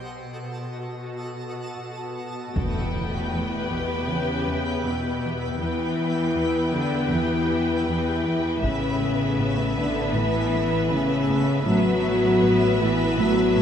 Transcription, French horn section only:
1.80 B3
2.57 A3
3.70 B3
4.08 C#4
4.84 B3
5.60 E4
6.74 D4
7.13 E4
7.88 E4
8.65 C#4
9.77 D4
10.15 E4
10.90 C#4
11.67 F#4
12.81 E4
13.19 F#4

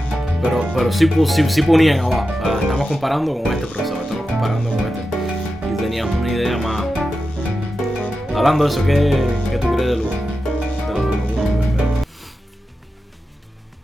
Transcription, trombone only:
4.13 G3
4.30 A3
6.81 C#4
6.97 D4
7.97 G#3
8.14 B3
8.30 D#4
9.31 A#3
9.47 C#4
9.63 F4
10.63 C4
10.80 D#4
10.96 G4
11.96 D4

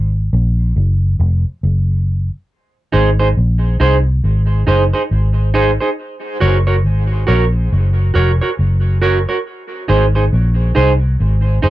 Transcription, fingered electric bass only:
Already playing: G#1
0.33 A#1
0.76 F#1
1.20 F1
1.63 F#1
2.94 G#1
3.37 A#1
3.81 C2
4.24 G#1
4.68 F#1
5.11 G#1
6.42 F#1
6.85 G#1
7.29 A#1
7.72 F#1
8.16 F1
8.59 F#1
9.89 G#1
10.33 A#1
10.77 C2
11.20 G#1
11.64 F#1

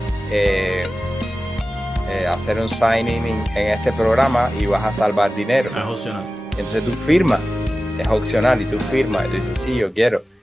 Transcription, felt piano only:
Already playing: G3 D#4 C5 C#5 D#5
0.46 G#3 F4 D#5
1.21 G#3 F4 A#4
1.96 G#3 F4 D#5
2.71 G#3 F4 D#5
3.08 D#3 G3 D#4 C#5
4.22 F#3 D#4 C5
4.29 G3
4.97 G3 D#4 C#5
5.76 G3 D#4 C#5
6.53 G#2 G#3 D#4 G4 C5
7.29 G#3 D#4 G4 D#5
8.05 G#3 D#4 G4 C5
8.80 G#3 D#4 G4 C5
9.56 C3 A#3 E4 G4 C5

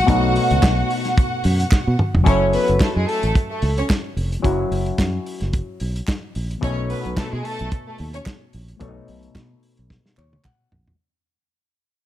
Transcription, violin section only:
Already playing: F#4 F#5
2.26 C#4 C#5
2.53 B3 B4
2.80 A3 A4
2.96 G#3 G#4
3.07 A3 A4
3.50 A3 A4
3.78 C#4 C#5
6.63 C#4 C#5
6.89 B3 B4
7.17 A3 A4
7.32 G#3 G#4
7.45 A3 A4
7.86 A3 A4
8.14 C#4 C#5

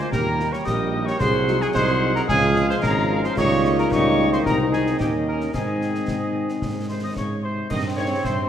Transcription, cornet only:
0.00 C5
0.13 A#4
0.52 C#5
0.66 D#5
1.07 C#5
1.19 C5
1.61 G#4
1.74 C5
2.15 A#4
2.28 G#4
2.70 C5
2.82 A#4
3.26 C5
3.38 C#5
3.79 A#4
3.91 C#5
4.33 C5
4.45 A#4
4.72 G#4
5.00 G4
5.27 A#4
5.54 G#4
6.89 C5
7.03 D#5
7.16 C#5
7.44 C5
7.70 D#5
7.96 C#5
8.24 C5

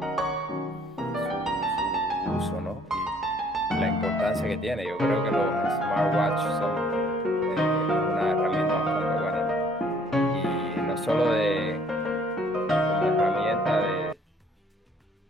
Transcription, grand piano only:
Already playing: D#3 F#3 C#4
0.02 A#4 D#5 F#5 A#5
0.18 C#5 F#5 A#5 C#6
0.49 D#3 F#3 C#4
0.98 C3 E3 A#3 A#5
1.14 D5
1.26 F#5
1.30 G5
1.46 A#5
1.63 A5
1.78 A#5
1.94 A5
2.10 G#5
2.26 F2 D#3 G#3
2.91 C6
3.07 A#5
3.23 A5
3.39 G#5
3.55 A5
3.70 F2 D#3 A3 F#5
3.87 F5
4.03 E5
4.19 D#5
4.35 F2 D#3 A3
4.99 C#3 C#4 A#4
5.31 F3 F4 G#4
5.64 F3 F4 G#4
5.96 D#3 D#4 D#5
6.12 D#3 D#4 D#5
6.45 A#3 A#4 C5
6.76 A#3 A#4 C5
6.93 A#3 A#4 C5
7.25 F#3 F#4 A#4
7.56 D#3 D#4 D#5
7.88 F#3 F#4 A#4
8.20 F#3 F#4 A#4
8.52 D#3 D#4 D#5
8.69 D#3 D#4 D#5
9.01 A#3 A#4 C5
9.33 A#3 A#4 C5
9.49 A#3 A#4 D#5
9.81 F3 F4 G#4
10.12 C#3 C#4 C#5
10.44 F3 F4 G#4
10.77 F3 F4 G#4
11.09 D#3 D#4 D#5
11.25 D#3 D#4 D#5
11.57 A#3 A#4 C5
11.89 A#3 A#4 C5
12.05 A#3 A#4 C5
12.37 F#3 F#4 A#4
12.69 D#3 D#4 D#5
13.01 F#3 F#4 A#4
13.34 F#3 F#4 A#4
13.65 D#3 D#4 D#5
13.82 D#3 D#4 D#5

